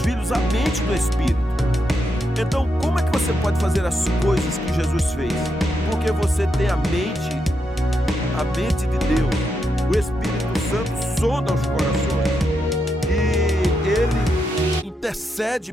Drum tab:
HH |x-xxx-xxx-xxx-xx|x-xxx-xxx-xxx-xx|x-xxx-xxx-xxx-xx|x-xxx-xxx-xxx-xx|
SD |--o-o-------o---|----o-----o-o---|--o-o-------o---|----o-----o-o---|
T2 |----------o-o---|-----o-----o----|----------o-o---|-----o-----o----|
BD |o---o---o---o---|o---o---o---o---|o---o---o---o---|o---o---o---o---|

HH |x-xxx-xxx-xxx-xx|x-xxx-xxx-xxx-xx|
SD |--o-o-------oo-o|o---o---o---o---|
T2 |-----o----o-o---|-----o-----o----|
BD |o---o---o---o---|o---o---o---o---|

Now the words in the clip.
filhos a mente do Espírito. Então, como é que você pode fazer as coisas que Jesus fez? Porque você tem a mente, a mente de Deus. O Espírito Santo sonda os corações e ele intercede